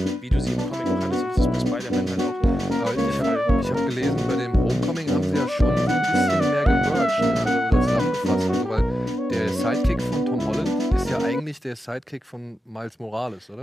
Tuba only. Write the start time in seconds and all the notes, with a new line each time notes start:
0.32 B1
0.84 F#2
1.36 B1
1.90 F#2
2.43 F#1
2.95 C#2
3.48 F#1
4.01 A#1
4.53 B1
5.07 F#2
5.59 B1
6.13 F#2
6.65 F#1
7.18 A#1
7.72 B1
8.24 F#2
8.77 B1
9.30 F#2
9.84 B1
10.38 C#2
10.91 F#1